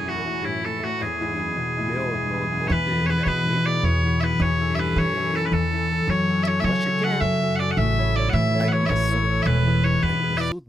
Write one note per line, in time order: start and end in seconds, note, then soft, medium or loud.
0.00 0.48 E2 medium
0.00 1.20 B3 soft
0.08 0.26 A3 soft
0.08 0.27 C#4 soft
0.08 0.27 E4 soft
0.08 0.45 F#4 medium
0.26 0.64 A3 soft
0.26 0.65 C#4 soft
0.26 0.65 E4 medium
0.44 1.05 A2 medium
0.44 0.65 E4 medium
0.65 0.82 A3 soft
0.65 0.82 C#4 soft
0.65 0.83 E4 medium
0.65 0.84 A4 medium
0.82 1.26 A3 soft
0.82 3.73 C#4 soft
0.82 1.20 E4 soft
0.82 1.02 F#4 medium
1.00 2.12 E2 medium
1.00 2.68 G#4 medium
1.20 1.36 G#3 soft
1.20 1.37 B3 soft
1.20 1.38 E4 soft
1.37 1.76 G#3 soft
1.37 1.77 B3 soft
1.37 1.78 E4 medium
1.56 2.75 B2 medium
1.77 1.93 G#3 soft
1.77 1.94 B3 soft
1.77 1.95 E4 medium
1.94 2.32 G#3 soft
1.94 2.33 B3 soft
1.94 2.33 E4 soft
2.13 2.75 E2 medium
2.33 2.50 G#3 soft
2.33 2.51 B3 soft
2.33 2.51 E4 soft
2.51 2.75 G#3 soft
2.51 2.90 B3 soft
2.51 2.91 E4 soft
2.68 3.19 E2 loud
2.68 3.31 E3 medium
2.68 2.72 C#5 medium
2.72 3.06 B4 medium
2.91 3.08 B3 soft
2.91 3.08 E4 soft
2.91 3.09 G#4 soft
3.06 3.47 B3 medium
3.06 3.47 E4 soft
3.06 3.48 G#4 medium
3.06 3.23 B4 medium
3.06 3.10 C#5 medium
3.23 4.44 B2 medium
3.23 3.76 E3 medium
3.23 3.28 C#5 loud
3.28 3.66 B4 loud
3.47 3.65 B3 soft
3.47 3.66 E4 soft
3.47 3.66 G#4 medium
3.65 4.04 B3 medium
3.65 4.05 E4 medium
3.65 4.06 G#4 medium
3.65 3.84 D5 medium
3.83 4.33 E2 medium
3.83 4.40 E3 medium
3.83 4.20 C#5 loud
4.05 4.22 B3 medium
4.05 4.23 E4 soft
4.05 4.23 G#4 medium
4.20 7.33 B3 soft
4.20 4.60 E4 soft
4.20 4.67 G#4 soft
4.20 4.42 B4 medium
4.20 4.24 E5 medium
4.40 4.89 E2 loud
4.40 4.95 E3 medium
4.40 4.75 C#5 loud
4.60 4.78 C#4 soft
4.60 4.78 E4 soft
4.60 4.78 A4 medium
4.75 5.16 C#4 soft
4.75 5.16 E4 soft
4.75 5.17 A4 medium
4.75 4.79 E5 medium
4.79 4.98 B4 medium
4.96 5.51 E3 medium
4.96 5.45 E3 medium
4.96 5.36 C#5 loud
5.16 5.33 C#4 medium
5.16 5.33 E4 medium
5.16 5.34 A4 medium
5.33 5.71 C#4 medium
5.33 5.73 E4 medium
5.33 5.76 A4 medium
5.33 5.45 A4 medium
5.45 5.53 B4 medium
5.52 6.01 E2 loud
5.52 6.13 E3 medium
5.52 6.10 A4 loud
5.71 5.91 C#4 medium
5.71 5.91 E4 soft
5.76 5.91 A4 medium
5.91 6.28 C#4 soft
5.91 7.98 E4 soft
5.91 6.30 A4 medium
6.08 6.57 F#2 loud
6.08 6.70 F#3 medium
6.08 6.43 C#5 loud
6.29 6.46 C#4 soft
6.29 6.47 F#4 soft
6.29 6.47 A4 medium
6.43 6.85 C#4 medium
6.43 6.86 F#4 medium
6.43 6.48 E5 medium
6.48 6.86 A4 medium
6.48 6.60 C#5 medium
6.60 7.14 F#3 medium
6.60 6.64 E5 loud
6.64 7.83 C#3 medium
6.64 7.04 C#5 loud
6.85 7.04 C#4 soft
6.85 7.04 F#4 soft
6.85 7.05 A4 medium
7.04 7.42 C#4 medium
7.04 7.43 F#4 soft
7.04 7.43 A4 medium
7.04 7.20 F#5 loud
7.20 7.70 F#2 medium
7.20 7.83 F#3 medium
7.20 7.56 E5 loud
7.42 7.60 C#4 medium
7.42 7.61 F#4 soft
7.42 7.61 A4 medium
7.56 7.71 D5 medium
7.56 7.59 F#5 medium
7.61 10.50 C#4 soft
7.61 10.05 F#4 soft
7.61 7.98 A4 medium
7.71 7.78 F#5 medium
7.77 8.27 A1 loud
7.77 8.90 A3 medium
7.77 8.16 E5 loud
7.98 8.16 E4 medium
7.98 8.16 A4 soft
7.98 8.17 C#5 medium
8.16 8.53 E4 soft
8.16 8.54 A4 soft
8.16 8.54 C#5 soft
8.16 8.30 D5 medium
8.30 8.83 A2 loud
8.30 8.34 F#5 medium
8.34 9.46 E3 medium
8.34 8.68 E5 medium
8.54 8.72 E4 medium
8.54 8.72 A4 soft
8.54 8.73 C#5 medium
8.68 8.72 F#5 medium
8.72 9.11 E4 medium
8.72 9.11 A4 medium
8.72 8.86 C#5 medium
8.72 9.12 C#5 medium
8.86 9.39 A1 loud
8.86 9.43 C#5 loud
8.86 8.89 E5 loud
8.90 9.73 A3 medium
9.11 9.28 E4 medium
9.11 9.29 A4 soft
9.11 9.29 C#5 medium
9.29 9.66 E4 soft
9.29 9.73 A4 soft
9.29 10.52 C#5 soft
9.43 9.95 E1 loud
9.43 9.84 B4 medium
9.43 9.46 E5 medium
9.47 10.08 E3 medium
9.67 9.84 E4 soft
9.67 9.85 G#4 soft
9.67 9.85 B4 medium
9.84 10.22 E4 medium
9.84 10.23 G#4 medium
9.84 10.23 B4 medium
9.84 10.03 C#5 loud
10.02 10.52 E2 loud
10.02 10.52 B2 medium
10.02 10.37 B4 loud
10.22 10.39 E4 soft
10.22 10.40 G#4 soft
10.22 10.40 B4 medium
10.37 10.52 E4 medium
10.37 10.52 G#4 soft
10.37 10.52 B4 medium
10.37 10.52 D5 loud
10.37 10.41 E5 loud